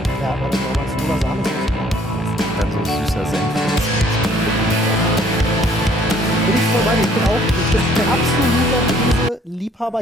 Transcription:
0.05 picked electric bass C2, clean electric guitar C3 E3 G3 C4 E4, kick, open hi-hat
0.28 picked electric bass C2, clean electric guitar G3 C4 E4
0.51 picked electric bass C2, clean electric guitar E3 G3 C4 E4, snare, open hi-hat
0.75 clean electric guitar C3 E3 G3 C4 E4, kick
0.97 picked electric bass C2, clean electric guitar E3 G3 C4 E4, open hi-hat
1.21 picked electric bass C2, clean electric guitar G3 C4 E4, kick
1.44 clean electric guitar C3 E3 G3 C4 E4, picked electric bass C3, snare, open hi-hat
1.68 picked electric bass B1, clean electric guitar G3 C4 E4, kick
1.91 picked electric bass A1, clean electric guitar A2 E3 A3 C#4 E4, kick, open hi-hat
2.15 picked electric bass A1, clean electric guitar A3 C#4 E4
2.38 picked electric bass A1, clean electric guitar E3 A3 C#4 E4, snare, open hi-hat
2.61 picked electric bass A1, clean electric guitar A2 E3 A3 C#4 E4, kick
2.85 picked electric bass D2, clean electric guitar D3 A3 D4 F#4, open hi-hat
3.08 picked electric bass D2, clean electric guitar A3 D4 F#4, kick
3.31 picked electric bass D2, clean electric guitar D3 A3 D4 F#4, snare
3.54 picked electric bass D3, clean electric guitar A3 D4 F#4, snare
3.67 snare
3.77 picked electric bass A1, overdriven electric guitar A2 E3 A3 C4 E4, string section E4 A4 C5 A5, kick, crash
4.01 picked electric bass A1, kick
4.24 picked electric bass A1, overdriven electric guitar A2 E3 A3 C4 E4, snare, open hi-hat
4.47 picked electric bass A1, overdriven electric guitar A2 E3 A3 C4 E4
4.70 overdriven electric guitar A2 E3 A3 C4 E4, picked electric bass A2, open hi-hat
4.94 picked electric bass A1
5.17 picked electric bass A1, overdriven electric guitar A2 E3 A3 C4 E4, snare, open hi-hat
5.39 overdriven electric guitar A2 E3 A3 C4 E4, kick
5.63 picked electric bass A1, overdriven electric guitar A2 E3 A3 C4 E4, kick, open hi-hat
5.87 picked electric bass A1, kick
6.10 picked electric bass A1, overdriven electric guitar A2 E3 A3 C4 E4, snare, open hi-hat
6.33 picked electric bass A1, overdriven electric guitar A2 E3 A3 C4 E4
6.56 overdriven electric guitar A2 E3 A3 C4 E4, picked electric bass A2, open hi-hat
6.80 picked electric bass A1
7.02 picked electric bass A1, overdriven electric guitar A2 E3 A3 C4 E4, snare, open hi-hat
7.26 overdriven electric guitar A2 E3 A3 C4 E4, kick
7.49 picked electric bass E1, distorted electric guitar E2 B2, overdriven electric guitar E3 G3 B3 E4, string section G4 B4 F#5, kick, crash
7.72 picked electric bass E1, kick
7.95 picked electric bass E1, distorted electric guitar E2 B2, overdriven electric guitar E3 G3 B3 E4, snare, open hi-hat
8.18 picked electric bass E1, distorted electric guitar E2 B2, overdriven electric guitar E3 G3 B3 E4
8.42 picked electric bass E2, distorted electric guitar E2 B2, overdriven electric guitar E3 G3 B3 E4, open hi-hat
8.64 picked electric bass E1
8.88 picked electric bass E1, distorted electric guitar E2 B2, overdriven electric guitar E3 G3 B3 E4, snare, open hi-hat
9.11 distorted electric guitar E2 B2, overdriven electric guitar E3 G3 B3 E4, kick

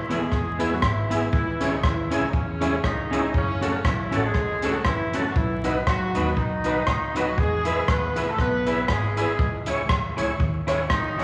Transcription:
Already playing: horn section E3 E4
0.09 upright bass D#2, tonewheel organ G#3 B3 E4 G#4, clean electric guitar B3 E4 G#4, closed hi-hat
0.15 horn section A3 A4
0.20 horn section G#3 G#4
0.32 upright bass E2, kick, cross-stick
0.59 tonewheel organ G#3 B3 E4 G#4, clean electric guitar B3 E4 G#4, closed hi-hat
0.72 horn section F#3 F#4
0.82 upright bass G#1, horn section E3 E4, kick, cross-stick
1.10 tonewheel organ G#3 B3 E4 G#4, clean electric guitar B3 E4 G#4, closed hi-hat
1.32 upright bass C#2, horn section E3 E4, kick
1.60 tonewheel organ G#3 C#4 E4 G#4, clean electric guitar C#4 E4 G#4, closed hi-hat
1.72 horn section D#3 D#4
1.83 upright bass D#2, horn section E3 E4, kick, cross-stick
2.10 upright bass C#2, tonewheel organ G#3 C#4 E4 G#4, clean electric guitar C#4 E4 G#4, closed hi-hat
2.27 horn section D#3 D#4
2.32 upright bass E2, horn section C#3 C#4, kick
2.61 tonewheel organ G#3 C#4 E4 G#4, clean electric guitar C#4 E4 G#4, closed hi-hat
2.83 upright bass C#2, horn section D#3 D#4, kick, cross-stick
3.11 tonewheel organ G#3 C#4 E4 G#4, clean electric guitar C#4 E4 G#4, closed hi-hat
3.34 upright bass F#1, horn section C#3 C#4, kick
3.61 tonewheel organ A3 C#4 F#4 A4, clean electric guitar C#4 F#4 A4, closed hi-hat
3.85 upright bass B1, horn section E3 E4, kick, cross-stick
4.11 upright bass A1, tonewheel organ A3 C#4 F#4 A4, clean electric guitar C#4 F#4 A4, closed hi-hat
4.24 horn section G#3 G#4
4.34 upright bass C#2, kick, cross-stick
4.62 tonewheel organ A3 C#4 F#4 A4, clean electric guitar C#4 F#4 A4, closed hi-hat
4.74 horn section F#3 F#4
4.85 upright bass F#1, horn section E3 E4, kick, cross-stick
5.13 tonewheel organ A3 C#4 F#4 A4, clean electric guitar C#4 F#4 A4, closed hi-hat
5.30 horn section F#3 F#4
5.36 upright bass B1, horn section E3 E4, kick
5.64 tonewheel organ B3 D#4 F#4 B4, clean electric guitar D#4 F#4 B4, closed hi-hat
5.87 upright bass C#2, horn section F#3 F#4, kick, cross-stick
6.15 upright bass D#2, tonewheel organ B3 D#4 F#4 B4, clean electric guitar D#4 F#4 B4, closed hi-hat
6.37 upright bass B1, horn section D#3 D#4, kick
6.64 tonewheel organ B3 D#4 F#4 B4, clean electric guitar D#4 F#4 B4, closed hi-hat
6.87 upright bass C#2, kick, cross-stick
7.15 horn section F#3 F#4, tonewheel organ B3 D#4 F#4 B4, clean electric guitar D#4 F#4 B4, closed hi-hat
7.38 upright bass E2, horn section G#3 G#4, kick
7.65 tonewheel organ B3 E4 G#4 B4, clean electric guitar E4 G#4 B4, closed hi-hat
7.88 upright bass D#2, horn section B3 B4, kick, cross-stick
8.16 upright bass C#2, tonewheel organ B3 E4 G#4 B4, clean electric guitar E4 G#4 B4, closed hi-hat
8.29 horn section A3 A4
8.38 upright bass B1, horn section B3 B4, kick, cross-stick
8.66 tonewheel organ B3 E4 G#4 B4, clean electric guitar E4 G#4 B4, closed hi-hat
8.88 upright bass G#1, horn section G#3 G#4, kick, cross-stick
9.17 horn section G#3 G#4, tonewheel organ B3 E4 G#4 B4, clean electric guitar E4 G#4 B4, closed hi-hat
9.39 upright bass C#2, kick
9.66 tonewheel organ C#4 E4 G#4 C#5, clean electric guitar E4 G#4 C#5, closed hi-hat
9.89 upright bass D#2, kick, cross-stick
10.17 upright bass C#2, tonewheel organ C#4 E4 G#4 C#5, clean electric guitar E4 G#4 C#5, closed hi-hat
10.40 upright bass D#2, kick
10.67 tonewheel organ C#4 E4 G#4 C#5, clean electric guitar E4 G#4 C#5, cross-stick, closed hi-hat
10.90 upright bass C#2, horn section D#3 D#4, kick, cross-stick
11.17 tonewheel organ C#4 E4 G#4 C#5, clean electric guitar E4 G#4 C#5, open hi-hat

